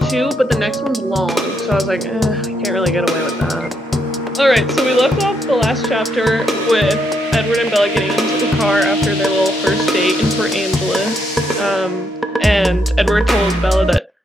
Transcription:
Already playing: ambient pad A#3 F4 A#4, riser
0.01 soft synth lead D#5, high conga
0.10 closed hi-hat
0.31 kick, closed hi-hat
0.51 soft synth lead C#5, kick, closed hi-hat, high conga
0.74 closed hi-hat
0.86 kick
0.95 closed hi-hat
1.15 closed hi-hat, high conga
1.29 snare
1.37 snare, closed hi-hat
1.59 closed hi-hat
1.71 kick, high conga
1.80 closed hi-hat
2.01 closed hi-hat
2.22 ambient pad D#4, kick, closed hi-hat, high conga
2.44 closed hi-hat
2.65 closed hi-hat
2.86 closed hi-hat, high conga
3.08 snare, closed hi-hat
3.29 closed hi-hat
3.41 high conga
3.50 closed hi-hat
3.71 kick, closed hi-hat
3.93 kick, closed hi-hat, high conga
4.14 closed hi-hat
4.27 kick
4.35 closed hi-hat
4.56 closed hi-hat, high conga
4.69 snare
4.78 snare, closed hi-hat
4.99 closed hi-hat
5.12 kick, high conga
5.20 closed hi-hat
5.42 closed hi-hat
5.62 ambient pad D#4 F5, kick, closed hi-hat, high conga
5.84 cross-stick, closed hi-hat
6.06 closed hi-hat
6.26 cross-stick, closed hi-hat, high conga
6.40 cross-stick
6.48 snare, closed hi-hat
6.69 closed hi-hat
6.82 soft synth lead D#5, high conga
6.91 closed hi-hat
7.12 kick, closed hi-hat
7.32 kick, closed hi-hat, high conga
7.54 closed hi-hat
7.67 kick
7.76 closed hi-hat
7.96 cross-stick, closed hi-hat, high conga
8.10 cross-stick, snare
8.18 snare, closed hi-hat
8.39 closed hi-hat
8.52 kick, high conga
8.61 closed hi-hat
8.82 closed hi-hat
9.02 kick, closed hi-hat, high conga
9.24 cross-stick, closed hi-hat
9.46 closed hi-hat
9.67 cross-stick, closed hi-hat, high conga
9.80 cross-stick
9.88 snare, closed hi-hat
10.10 closed hi-hat
10.23 high conga
10.31 closed hi-hat
10.52 kick, closed hi-hat
10.73 kick, closed hi-hat, high conga
10.95 cross-stick, closed hi-hat
11.08 kick
11.16 closed hi-hat
11.37 cross-stick, closed hi-hat, high conga
11.50 cross-stick, snare
12.23 cross-stick
12.35 cross-stick
12.44 wobble bass A#1, ambient pad A#3 F4 A#4, kick, closed hi-hat
12.65 cross-stick, closed hi-hat
12.86 closed hi-hat
13.08 cross-stick, closed hi-hat
13.21 cross-stick
13.29 snare, clap, closed hi-hat
13.50 closed hi-hat
13.63 soft synth lead D#5
13.71 closed hi-hat
13.93 kick, closed hi-hat

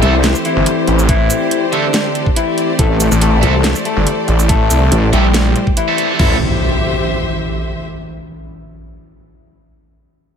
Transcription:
Already playing: clean electric guitar E3 E4, ambient pad E3 A3 C4, string section G4 C5 E5
0.02 wobble bass C2, distorted electric guitar C4 A4 E5, closed hi-hat
0.24 snare, closed hi-hat
0.35 string section D5, shaker
0.45 clean electric guitar E3 E4, closed hi-hat
0.56 detuned saw bass G1
0.66 closed hi-hat
0.87 detuned saw bass A1, closed hi-hat
0.99 shaker
1.09 clean electric guitar E3 E4, kick, closed hi-hat
1.30 closed hi-hat, shaker
1.51 closed hi-hat
1.72 clean electric guitar D3 D4, distorted electric guitar C4 A4 E5, closed hi-hat
1.94 snare, closed hi-hat
2.15 closed hi-hat
2.26 kick
2.36 clean electric guitar E3 E4, closed hi-hat
2.58 closed hi-hat
2.79 wobble bass A1, clean electric guitar A3 A4, ambient pad E4, kick, closed hi-hat
3.00 closed hi-hat, shaker
3.12 detuned saw bass A1, shaker
3.21 clean electric guitar A3 A4, closed hi-hat
3.42 wobble bass C2, distorted electric guitar C4 A4 E5, closed hi-hat
3.64 snare, closed hi-hat
3.75 shaker
3.85 clean electric guitar A3 A4, closed hi-hat
3.97 detuned saw bass G1
4.07 closed hi-hat
4.28 detuned saw bass A1, closed hi-hat
4.39 shaker
4.49 clean electric guitar A3 A4, kick, closed hi-hat
4.70 detuned saw bass C2, closed hi-hat, shaker
4.92 wobble bass A1, closed hi-hat
5.13 detuned saw bass A#1, clean electric guitar G3 G4, distorted electric guitar C4 A4 E5, closed hi-hat
5.34 snare, closed hi-hat
5.56 closed hi-hat
5.67 kick
5.77 clean electric guitar E3 E4, closed hi-hat
5.88 distorted electric guitar C4 A4 E5
5.98 closed hi-hat
6.19 wobble bass A1, distorted electric guitar C4 A4 E5, clean electric guitar E4, kick, crash, impact
6.26 string section C5
6.33 string section E5

